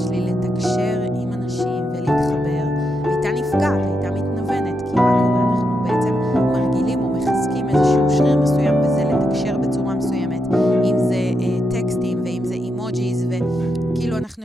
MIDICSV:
0, 0, Header, 1, 2, 480
1, 0, Start_track
1, 0, Tempo, 956938
1, 1043, Time_signature, 6, 3, 24, 8
1, 2480, Tempo, 927357
1, 5360, Tempo, 966184
1, 7213, End_track
2, 0, Start_track
2, 0, Title_t, "Felt piano"
2, 0, Program_c, 0, 0
2, 0, Control_c, 0, 64, 127
2, 0, Note_on_c, 0, 35, 53
2, 0, Note_on_c, 0, 47, 66
2, 0, Note_on_c, 0, 59, 43
2, 0, Note_on_c, 0, 63, 53
2, 0, Note_on_c, 0, 66, 54
2, 0, Note_on_c, 0, 71, 57
2, 0, Note_on_c, 0, 75, 77
2, 84, Note_on_c, 0, 54, 45
2, 300, Note_off_c, 0, 63, 0
2, 300, Note_off_c, 0, 66, 0
2, 300, Note_off_c, 0, 71, 0
2, 315, Note_off_c, 0, 75, 0
2, 316, Note_off_c, 0, 59, 0
2, 318, Note_on_c, 0, 78, 74
2, 323, Note_on_c, 0, 59, 42
2, 323, Note_on_c, 0, 75, 51
2, 326, Note_on_c, 0, 66, 48
2, 552, Note_off_c, 0, 47, 0
2, 559, Note_on_c, 0, 47, 43
2, 779, Note_off_c, 0, 78, 0
2, 781, Note_off_c, 0, 75, 0
2, 783, Note_off_c, 0, 66, 0
2, 787, Note_off_c, 0, 59, 0
2, 795, Note_on_c, 0, 59, 47
2, 796, Note_on_c, 0, 78, 61
2, 804, Note_on_c, 0, 66, 55
2, 1026, Note_off_c, 0, 35, 0
2, 1026, Note_off_c, 0, 54, 0
2, 1029, Note_off_c, 0, 66, 0
2, 1030, Note_off_c, 0, 47, 0
2, 1034, Note_off_c, 0, 59, 0
2, 1038, Note_on_c, 0, 50, 63
2, 1039, Note_off_c, 0, 78, 0
2, 1039, Note_on_c, 0, 81, 93
2, 1040, Note_on_c, 0, 38, 50
2, 1046, Note_on_c, 0, 69, 64
2, 1046, Note_on_c, 0, 78, 61
2, 1048, Control_c, 0, 64, 0
2, 1048, Note_on_c, 0, 76, 61
2, 1140, Control_c, 0, 64, 127
2, 1293, Note_on_c, 0, 62, 43
2, 1511, Note_off_c, 0, 78, 0
2, 1512, Note_off_c, 0, 69, 0
2, 1512, Note_off_c, 0, 76, 0
2, 1518, Note_off_c, 0, 81, 0
2, 1526, Note_on_c, 0, 81, 84
2, 1532, Note_on_c, 0, 66, 48
2, 1533, Note_on_c, 0, 69, 67
2, 1747, Note_off_c, 0, 50, 0
2, 1748, Note_off_c, 0, 38, 0
2, 1754, Note_off_c, 0, 69, 0
2, 1758, Note_off_c, 0, 62, 0
2, 1764, Note_off_c, 0, 66, 0
2, 1766, Note_on_c, 0, 79, 68
2, 1768, Note_on_c, 0, 31, 57
2, 1771, Note_on_c, 0, 43, 63
2, 1772, Note_on_c, 0, 67, 53
2, 1773, Note_on_c, 0, 71, 53
2, 1773, Note_on_c, 0, 74, 58
2, 1775, Note_off_c, 0, 81, 0
2, 1777, Control_c, 0, 64, 0
2, 1880, Control_c, 0, 64, 127
2, 2003, Note_on_c, 0, 59, 44
2, 2226, Note_off_c, 0, 67, 0
2, 2227, Note_off_c, 0, 71, 0
2, 2227, Note_off_c, 0, 74, 0
2, 2242, Note_off_c, 0, 79, 0
2, 2246, Note_on_c, 0, 62, 53
2, 2250, Note_on_c, 0, 79, 82
2, 2255, Note_on_c, 0, 67, 53
2, 2461, Note_off_c, 0, 31, 0
2, 2462, Note_off_c, 0, 43, 0
2, 2465, Note_off_c, 0, 59, 0
2, 2471, Note_off_c, 0, 67, 0
2, 2475, Note_off_c, 0, 62, 0
2, 2476, Note_on_c, 0, 35, 58
2, 2482, Note_on_c, 0, 47, 64
2, 2488, Control_c, 0, 64, 0
2, 2491, Note_on_c, 0, 83, 93
2, 2492, Note_off_c, 0, 79, 0
2, 2494, Note_on_c, 0, 78, 66
2, 2496, Note_on_c, 0, 71, 71
2, 2497, Note_on_c, 0, 75, 74
2, 2562, Control_c, 0, 64, 127
2, 2727, Note_on_c, 0, 57, 42
2, 2951, Note_off_c, 0, 78, 0
2, 2952, Note_off_c, 0, 71, 0
2, 2953, Note_off_c, 0, 75, 0
2, 2967, Note_on_c, 0, 63, 53
2, 2970, Note_on_c, 0, 81, 93
2, 2973, Note_on_c, 0, 69, 68
2, 2985, Note_off_c, 0, 83, 0
2, 3181, Note_off_c, 0, 35, 0
2, 3184, Note_off_c, 0, 47, 0
2, 3192, Note_off_c, 0, 57, 0
2, 3192, Note_off_c, 0, 69, 0
2, 3198, Note_off_c, 0, 63, 0
2, 3198, Note_on_c, 0, 48, 58
2, 3201, Note_on_c, 0, 36, 57
2, 3212, Control_c, 0, 64, 0
2, 3212, Note_on_c, 0, 64, 59
2, 3212, Note_on_c, 0, 76, 76
2, 3214, Note_off_c, 0, 81, 0
2, 3214, Note_on_c, 0, 67, 51
2, 3217, Note_on_c, 0, 72, 60
2, 3306, Control_c, 0, 64, 127
2, 3432, Note_off_c, 0, 48, 0
2, 3440, Note_on_c, 0, 48, 55
2, 3664, Note_off_c, 0, 64, 0
2, 3665, Note_off_c, 0, 67, 0
2, 3667, Note_off_c, 0, 72, 0
2, 3683, Note_on_c, 0, 55, 55
2, 3683, Note_on_c, 0, 79, 81
2, 3688, Note_on_c, 0, 67, 62
2, 3699, Note_off_c, 0, 76, 0
2, 3898, Note_off_c, 0, 36, 0
2, 3905, Note_off_c, 0, 48, 0
2, 3907, Note_off_c, 0, 67, 0
2, 3915, Note_off_c, 0, 55, 0
2, 3920, Note_on_c, 0, 38, 66
2, 3921, Note_on_c, 0, 50, 68
2, 3927, Control_c, 0, 64, 0
2, 3928, Note_on_c, 0, 66, 69
2, 3928, Note_on_c, 0, 78, 95
2, 3929, Note_off_c, 0, 79, 0
2, 3929, Note_on_c, 0, 69, 68
2, 3930, Note_on_c, 0, 72, 67
2, 4020, Control_c, 0, 64, 127
2, 4147, Note_off_c, 0, 66, 0
2, 4147, Note_off_c, 0, 78, 0
2, 4148, Note_off_c, 0, 69, 0
2, 4148, Note_off_c, 0, 72, 0
2, 4163, Note_on_c, 0, 60, 50
2, 4164, Note_on_c, 0, 74, 76
2, 4166, Note_on_c, 0, 62, 57
2, 4385, Note_off_c, 0, 62, 0
2, 4395, Note_off_c, 0, 74, 0
2, 4400, Note_on_c, 0, 57, 57
2, 4402, Note_on_c, 0, 74, 87
2, 4408, Note_on_c, 0, 62, 63
2, 4616, Note_off_c, 0, 38, 0
2, 4617, Note_off_c, 0, 50, 0
2, 4625, Note_off_c, 0, 60, 0
2, 4625, Note_off_c, 0, 62, 0
2, 4631, Note_off_c, 0, 57, 0
2, 4640, Note_on_c, 0, 48, 61
2, 4641, Note_on_c, 0, 76, 78
2, 4643, Note_on_c, 0, 36, 57
2, 4643, Note_on_c, 0, 67, 59
2, 4644, Control_c, 0, 64, 0
2, 4645, Note_on_c, 0, 64, 55
2, 4646, Note_off_c, 0, 74, 0
2, 4736, Control_c, 0, 64, 127
2, 4869, Note_off_c, 0, 48, 0
2, 4876, Note_on_c, 0, 48, 48
2, 5117, Note_on_c, 0, 55, 58
2, 5342, Note_off_c, 0, 36, 0
2, 5342, Note_off_c, 0, 67, 0
2, 5343, Note_off_c, 0, 64, 0
2, 5345, Note_off_c, 0, 48, 0
2, 5352, Note_off_c, 0, 55, 0
2, 5358, Note_on_c, 0, 35, 54
2, 5358, Note_on_c, 0, 47, 63
2, 5366, Control_c, 0, 64, 0
2, 5366, Note_on_c, 0, 63, 59
2, 5366, Note_on_c, 0, 69, 53
2, 5368, Note_on_c, 0, 66, 55
2, 5372, Note_on_c, 0, 75, 71
2, 5382, Note_off_c, 0, 76, 0
2, 5447, Control_c, 0, 64, 127
2, 5585, Note_off_c, 0, 47, 0
2, 5593, Note_on_c, 0, 47, 41
2, 5834, Note_on_c, 0, 54, 55
2, 6069, Note_off_c, 0, 47, 0
2, 6077, Note_on_c, 0, 47, 48
2, 6301, Note_off_c, 0, 63, 0
2, 6301, Note_off_c, 0, 69, 0
2, 6302, Note_off_c, 0, 66, 0
2, 6305, Note_off_c, 0, 75, 0
2, 6309, Note_off_c, 0, 54, 0
2, 6316, Note_on_c, 0, 54, 48
2, 6555, Note_off_c, 0, 47, 0
2, 6562, Note_on_c, 0, 47, 48
2, 6781, Note_off_c, 0, 35, 0
2, 6786, Note_off_c, 0, 54, 0
2, 6795, Note_off_c, 0, 47, 0
2, 6798, Note_on_c, 0, 71, 65
2, 6803, Note_on_c, 0, 40, 50
2, 6804, Note_on_c, 0, 67, 46
2, 6808, Control_c, 0, 64, 0
2, 6883, Control_c, 0, 64, 127
2, 7046, Note_on_c, 0, 47, 41
2, 7213, Note_off_c, 0, 40, 0
2, 7213, Note_off_c, 0, 47, 0
2, 7213, Note_off_c, 0, 67, 0
2, 7213, Note_off_c, 0, 71, 0
2, 7213, End_track
0, 0, End_of_file